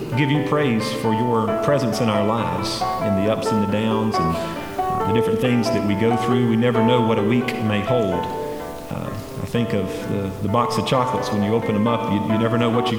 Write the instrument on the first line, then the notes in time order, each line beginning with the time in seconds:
lute
0.12 G2 D4
0.34 B3
0.58 B2
0.80 C4
1.04 A2 D4
1.48 G#2 D4 E4
1.92 A2 F#4
2.14 E4
2.38 B2 D4
2.58 E4
2.81 A2 C4 F#4
3.01 E4
3.25 F#2
3.46 A4
3.69 G2
3.91 G4
4.14 F#2 D4 F#4
4.34 E4
4.56 G2 D4
4.78 F#4
5.00 A2 A4
5.44 G2 D4 G4
5.66 E4
5.89 A2
6.11 F#4
6.31 B2 G4
6.74 C3 E4 A4
7.18 D3 G4
7.41 F#4
7.66 E3
7.87 E4
8.11 D3 B3 D4
8.60 E3
9.05 C3
9.54 D3 A3
10.01 B2
10.48 A2
10.93 G2 B3 D4
11.17 B3
11.41 A2
11.62 C4
11.86 F#2 D4
12.30 G#2 D4 E4
12.73 A2 F#4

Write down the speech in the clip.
give you praise for your presence in our lives, in the ups and the downs, and uh, the different things that we go through. We never know what a week may hold. Uh, I think of the, the box of chocolates. When you open them up, you, you never know what you're